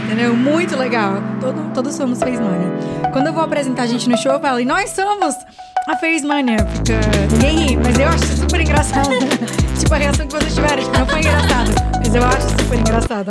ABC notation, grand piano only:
X:1
M:4/4
L:1/16
Q:"Swing 16ths" 1/4=110
K:Ador
V:1 name="Grand piano"
[A,,CEGB]16 | [E,DF^GB]16 | z16 | z8 z2 [CEGB] z4 z |
z12 z [CEGB]3 | z8 z2 [DF^GB] z4 z |]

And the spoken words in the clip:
entendeu? Muito legal. Todo, todos somos Face Mania. Quando eu vou apresentar a gente no show, eu falo, e nós somos a Face Mania. Fica. Ninguém ri, mas eu acho super engraçado. tipo, a reação que vocês tiveram, tipo, não foi engraçado. Mas eu acho super engraçado.